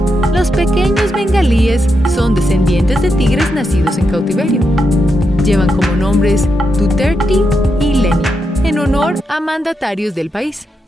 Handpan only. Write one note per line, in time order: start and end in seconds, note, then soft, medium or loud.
0.07 0.36 G#3 loud
0.37 0.52 C4 medium
0.54 0.83 G#4 medium
0.84 0.97 C4 medium
1.59 2.04 C4 medium
2.05 2.18 F4 medium
2.20 2.29 D3 medium
2.36 2.49 D4 medium
2.50 2.79 F3 medium
2.80 2.95 G3 medium
2.97 3.25 D4 medium
3.27 3.40 G3 medium
4.02 4.46 G3 medium
4.48 4.60 A#3 medium
4.62 4.71 D3 medium
4.79 4.91 D4 medium
4.92 5.21 F3 loud
5.23 5.37 G3 medium
5.39 5.68 D4 medium
5.69 5.82 G3 medium
6.14 6.29 D4 loud
6.30 6.42 F3 loud
6.44 6.59 F3 medium
6.91 7.03 G3 medium
7.04 7.14 F3 medium
7.21 7.34 G#4 medium
7.34 7.63 G#3 medium
7.65 7.80 C4 medium
7.81 8.10 G#4 medium
8.12 8.25 C4 medium
8.86 9.21 C4 medium